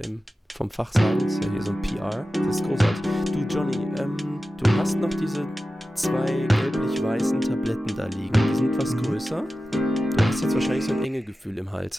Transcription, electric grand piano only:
X:1
M:4/4
L:1/16
Q:1/4=65
K:Clyd
V:1 name="Electric grand piano"
z4 [E,G,DF]6 [E,G,DF]3 [E,G,DF]2 [E,G,DF]- | [E,G,DF]4 [E,G,DF]6 [E,G,DF]3 [_E,A,CG]2 [E,A,CG]- | [_E,A,CG]4 [E,A,CG]6 [E,A,CG]3 [E,A,CG]2 [E,A,CG] |]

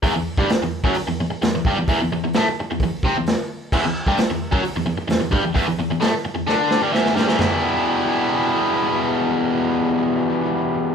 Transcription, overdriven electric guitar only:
X:1
M:4/4
L:1/16
Q:1/4=132
K:Em
V:1 name="Overdriven electric guitar" clef=bass
[E,,E,] E,,2 [G,,G,] z E,,2 [F,,F,] z E,, E,, z E,, E,, [G,,G,] E,, | [E,,E,] E,, E,, E,, [A,,A,] z2 E,, E,,2 [C,C] E,,2 z3 | [E,,E,] E,,2 [G,,G,] z E,,2 [F,,F,] z E,, E,, z E,, E,, [G,,G,] E,, | [E,,E,] E,, E,, E,, [A,,A,] z2 E,, [D,D]3 [G,,G,] [E,,E,]2 [G,,G,] [E,,E,] |
[E,,B,,E,G,B,E]16- | [E,,B,,E,G,B,E]16 |]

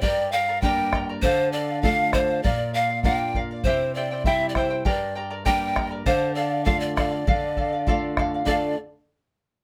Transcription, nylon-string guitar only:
X:1
M:2/4
L:1/8
Q:1/4=99
K:Dm
V:1 name="Nylon-string guitar"
G,,2 [G,B,D]2 | D,2 [A,DF]2 | B,,2 [B,DF]2 | C,2 [G,CE]2 |
G,,2 [G,B,D]2 | D,2 [A,DF]2 | D,2 [A,DF]2 | [D,A,DFA] z3 |]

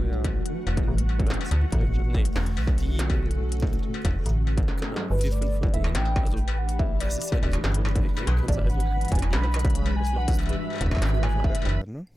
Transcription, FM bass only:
X:1
M:4/4
L:1/8
Q:1/4=142
K:Glyd
V:1 name="FM bass" clef=bass
B,,,2 z E,,, A,,,2 z D,, | A,,,3 E,,, B,,,4- | B,,,2 z E,,, A,,,2 z2 | G,,,3 D,,, A,,,4- |
A,,,2 z D,,, G,,,2 z B,,, | ^G,,,3 E,,, B,,,4- | B,,,2 z E,,, ^G,,,2 z F,,, |]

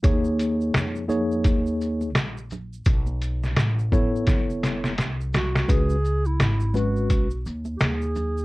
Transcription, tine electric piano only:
X:1
M:4/4
L:1/8
Q:"Swing 16ths" 1/4=85
K:C#dor
V:1 name="Tine electric piano"
[A,DGc]3 [A,DGc]3 z2 | z3 [B,E=Ac]3 z2 | [G,CFB] z2 [G,CFB] z4 |]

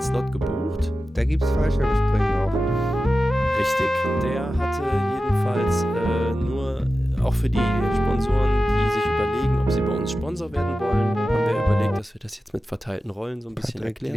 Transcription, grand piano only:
X:1
M:4/4
L:1/8
Q:"Swing" 1/4=160
K:Fm
V:1 name="Grand piano"
z2 [A,DGB]3 z2 [A,DGB]- | [A,DGB]2 z3 [E,A,DF]3 | z4 z [F,B,EG]3 | z4 z [F,B,EA]3 |
[G,CFB]3 z4 z | [F,A,B,E]3 z4 z | z3 [F,B,EA]3 z2 | z8 |]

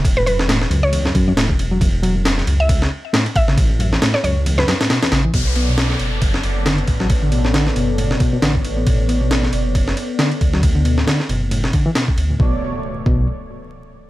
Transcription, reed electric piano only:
X:1
M:4/4
L:1/16
Q:"Swing 16ths" 1/4=136
K:Bm
V:1 name="Reed electric piano" clef=bass
z A,, F,, E,, A,, z F,, z E,, F,, F,, F,, A,, z2 F, | F,, z F, F,,4 z4 z A,, z2 C, | z A,, F,, E,, A,, z F,, z E,, F,, F,, A,, B,, E,, C, E, | B,, z B, B,,4 z4 z D, z2 F, |
z D, B,, A,, D, z B,, z A,, B,, B,, B,, D, z2 B, | B,, z B, B,,4 z4 z D, z2 F, | z D, B,, A,, D, z B,, z A,, B,, D, E, B,, z2 A,, | B,, z4 z B,,2 z8 |]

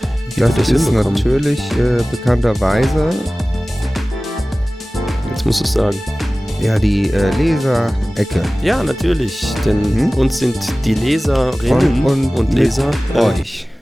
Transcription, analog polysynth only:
X:1
M:4/4
L:1/16
Q:1/4=107
K:Gdor
V:1 name="Analog polysynth"
z3 [E,B,DA]2 [E,B,DA] z8 z2 | z3 [F,A,EG]2 [F,A,EG] z6 z [F,A,EG] [F,A,EG] z | z3 [F,B,CA]2 [F,B,CA] z8 z2 | z3 [F,B,CA]2 [F,B,CA] z8 z2 |
z3 [E,B,DA]2 [E,B,DA] z8 z2 | z3 [F,A,EG]2 [F,A,EG] z6 z [F,A,EG] [F,A,EG] z |]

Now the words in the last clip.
wie das, wir das ist hinbekommen. natürlich äh, bekannterweise Jetzt musst du es sagen. Ja die äh, Leserecke Ja, natürlich, denn Mhm. uns sind die Leserinnen Von und, und mit Leser äh, euch.